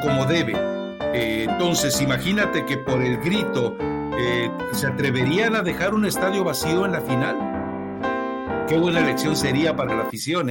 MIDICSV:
0, 0, Header, 1, 2, 480
1, 0, Start_track
1, 0, Tempo, 466563
1, 69, Time_signature, 4, 2, 24, 8
1, 10394, End_track
2, 0, Start_track
2, 0, Title_t, "Grand piano"
2, 0, Program_c, 0, 0
2, 63, Note_on_c, 0, 43, 58
2, 65, Note_on_c, 0, 59, 59
2, 77, Note_on_c, 0, 76, 101
2, 482, Note_off_c, 0, 43, 0
2, 483, Note_off_c, 0, 59, 0
2, 547, Note_on_c, 0, 55, 48
2, 548, Note_on_c, 0, 59, 44
2, 552, Note_on_c, 0, 65, 55
2, 556, Note_on_c, 0, 74, 94
2, 567, Note_off_c, 0, 76, 0
2, 881, Note_off_c, 0, 55, 0
2, 881, Note_off_c, 0, 59, 0
2, 884, Note_off_c, 0, 65, 0
2, 998, Note_off_c, 0, 74, 0
2, 1027, Note_on_c, 0, 38, 59
2, 1029, Note_on_c, 0, 50, 63
2, 1034, Note_on_c, 0, 74, 94
2, 1444, Note_off_c, 0, 38, 0
2, 1444, Note_off_c, 0, 50, 0
2, 1477, Note_off_c, 0, 74, 0
2, 1503, Note_on_c, 0, 55, 54
2, 1503, Note_on_c, 0, 59, 50
2, 1509, Note_on_c, 0, 65, 57
2, 1526, Note_on_c, 0, 77, 84
2, 1812, Note_off_c, 0, 77, 0
2, 1833, Note_on_c, 0, 74, 92
2, 1839, Note_off_c, 0, 55, 0
2, 1839, Note_off_c, 0, 59, 0
2, 1842, Note_off_c, 0, 65, 0
2, 1988, Note_on_c, 0, 36, 67
2, 2403, Note_off_c, 0, 36, 0
2, 2463, Note_on_c, 0, 58, 49
2, 2466, Note_on_c, 0, 60, 46
2, 2469, Note_on_c, 0, 64, 56
2, 2490, Note_off_c, 0, 74, 0
2, 2492, Note_on_c, 0, 72, 85
2, 2798, Note_off_c, 0, 58, 0
2, 2800, Note_off_c, 0, 60, 0
2, 2801, Note_off_c, 0, 64, 0
2, 2947, Note_on_c, 0, 33, 61
2, 2950, Note_on_c, 0, 49, 60
2, 2963, Note_on_c, 0, 69, 82
2, 2973, Note_off_c, 0, 72, 0
2, 3363, Note_off_c, 0, 33, 0
2, 3364, Note_off_c, 0, 49, 0
2, 3401, Note_off_c, 0, 69, 0
2, 3429, Note_on_c, 0, 55, 55
2, 3431, Note_on_c, 0, 57, 48
2, 3435, Note_on_c, 0, 58, 49
2, 3438, Note_on_c, 0, 61, 58
2, 3439, Note_on_c, 0, 70, 76
2, 3761, Note_off_c, 0, 55, 0
2, 3762, Note_off_c, 0, 57, 0
2, 3764, Note_off_c, 0, 58, 0
2, 3766, Note_off_c, 0, 61, 0
2, 3903, Note_on_c, 0, 38, 59
2, 3906, Note_on_c, 0, 50, 62
2, 3911, Note_on_c, 0, 69, 81
2, 3927, Note_off_c, 0, 70, 0
2, 4235, Note_off_c, 0, 69, 0
2, 4240, Note_on_c, 0, 72, 90
2, 4320, Note_off_c, 0, 38, 0
2, 4322, Note_off_c, 0, 50, 0
2, 4378, Note_on_c, 0, 53, 49
2, 4378, Note_on_c, 0, 60, 44
2, 4387, Note_on_c, 0, 62, 54
2, 4678, Note_off_c, 0, 72, 0
2, 4715, Note_off_c, 0, 53, 0
2, 4715, Note_off_c, 0, 60, 0
2, 4720, Note_off_c, 0, 62, 0
2, 4727, Note_on_c, 0, 71, 80
2, 4866, Note_on_c, 0, 43, 63
2, 4866, Note_on_c, 0, 59, 61
2, 5282, Note_off_c, 0, 43, 0
2, 5282, Note_off_c, 0, 59, 0
2, 5351, Note_on_c, 0, 53, 53
2, 5353, Note_on_c, 0, 55, 49
2, 5353, Note_on_c, 0, 59, 47
2, 5359, Note_on_c, 0, 63, 57
2, 5633, Note_off_c, 0, 71, 0
2, 5681, Note_off_c, 0, 53, 0
2, 5682, Note_off_c, 0, 59, 0
2, 5683, Note_off_c, 0, 55, 0
2, 5686, Note_off_c, 0, 63, 0
2, 5836, Note_on_c, 0, 36, 59
2, 6247, Note_off_c, 0, 36, 0
2, 6310, Note_on_c, 0, 58, 46
2, 6315, Note_on_c, 0, 60, 44
2, 6320, Note_on_c, 0, 64, 54
2, 6337, Note_on_c, 0, 72, 72
2, 6338, Note_on_c, 0, 67, 59
2, 6641, Note_off_c, 0, 58, 0
2, 6643, Note_off_c, 0, 60, 0
2, 6646, Note_off_c, 0, 64, 0
2, 6768, Note_off_c, 0, 67, 0
2, 6768, Note_off_c, 0, 72, 0
2, 6796, Note_on_c, 0, 31, 60
2, 6813, Note_on_c, 0, 70, 73
2, 6820, Note_on_c, 0, 58, 59
2, 6820, Note_on_c, 0, 64, 60
2, 6821, Note_on_c, 0, 67, 58
2, 7207, Note_off_c, 0, 31, 0
2, 7246, Note_off_c, 0, 70, 0
2, 7250, Note_off_c, 0, 58, 0
2, 7250, Note_off_c, 0, 64, 0
2, 7250, Note_off_c, 0, 67, 0
2, 7271, Note_on_c, 0, 58, 50
2, 7276, Note_on_c, 0, 60, 47
2, 7282, Note_on_c, 0, 64, 59
2, 7295, Note_on_c, 0, 72, 88
2, 7299, Note_on_c, 0, 67, 65
2, 7588, Note_off_c, 0, 72, 0
2, 7590, Note_off_c, 0, 67, 0
2, 7600, Note_off_c, 0, 64, 0
2, 7601, Note_off_c, 0, 58, 0
2, 7601, Note_off_c, 0, 60, 0
2, 7610, Note_on_c, 0, 67, 64
2, 7613, Note_on_c, 0, 55, 53
2, 7616, Note_on_c, 0, 60, 51
2, 7616, Note_on_c, 0, 64, 54
2, 7753, Note_on_c, 0, 31, 61
2, 7755, Note_on_c, 0, 43, 64
2, 8165, Note_off_c, 0, 31, 0
2, 8166, Note_off_c, 0, 43, 0
2, 8197, Note_off_c, 0, 67, 0
2, 8199, Note_off_c, 0, 55, 0
2, 8200, Note_off_c, 0, 60, 0
2, 8200, Note_off_c, 0, 64, 0
2, 8233, Note_on_c, 0, 58, 49
2, 8233, Note_on_c, 0, 60, 45
2, 8235, Note_on_c, 0, 64, 54
2, 8251, Note_off_c, 0, 60, 0
2, 8265, Note_on_c, 0, 72, 96
2, 8266, Note_on_c, 0, 67, 80
2, 8267, Note_on_c, 0, 60, 72
2, 8562, Note_off_c, 0, 58, 0
2, 8563, Note_off_c, 0, 64, 0
2, 8692, Note_off_c, 0, 72, 0
2, 8693, Note_off_c, 0, 60, 0
2, 8693, Note_off_c, 0, 67, 0
2, 8707, Note_on_c, 0, 31, 62
2, 8741, Note_on_c, 0, 67, 63
2, 8742, Note_on_c, 0, 70, 76
2, 8743, Note_on_c, 0, 58, 61
2, 8744, Note_on_c, 0, 64, 60
2, 9122, Note_off_c, 0, 31, 0
2, 9170, Note_off_c, 0, 67, 0
2, 9171, Note_off_c, 0, 70, 0
2, 9172, Note_off_c, 0, 58, 0
2, 9172, Note_off_c, 0, 64, 0
2, 9187, Note_on_c, 0, 58, 55
2, 9190, Note_on_c, 0, 60, 49
2, 9194, Note_on_c, 0, 64, 60
2, 9206, Note_off_c, 0, 60, 0
2, 9215, Note_on_c, 0, 72, 84
2, 9220, Note_on_c, 0, 67, 66
2, 9222, Note_on_c, 0, 60, 63
2, 9508, Note_off_c, 0, 72, 0
2, 9511, Note_off_c, 0, 67, 0
2, 9512, Note_off_c, 0, 60, 0
2, 9512, Note_off_c, 0, 64, 0
2, 9520, Note_off_c, 0, 58, 0
2, 9527, Note_on_c, 0, 67, 66
2, 9528, Note_on_c, 0, 55, 54
2, 9528, Note_on_c, 0, 64, 51
2, 9530, Note_on_c, 0, 60, 52
2, 9672, Note_on_c, 0, 31, 68
2, 10085, Note_off_c, 0, 31, 0
2, 10116, Note_off_c, 0, 64, 0
2, 10116, Note_off_c, 0, 67, 0
2, 10117, Note_off_c, 0, 55, 0
2, 10117, Note_off_c, 0, 60, 0
2, 10157, Note_on_c, 0, 58, 49
2, 10161, Note_on_c, 0, 60, 44
2, 10167, Note_on_c, 0, 64, 57
2, 10174, Note_on_c, 0, 72, 86
2, 10179, Note_on_c, 0, 67, 67
2, 10394, Note_off_c, 0, 58, 0
2, 10394, Note_off_c, 0, 60, 0
2, 10394, Note_off_c, 0, 64, 0
2, 10394, Note_off_c, 0, 67, 0
2, 10394, Note_off_c, 0, 72, 0
2, 10394, End_track
0, 0, End_of_file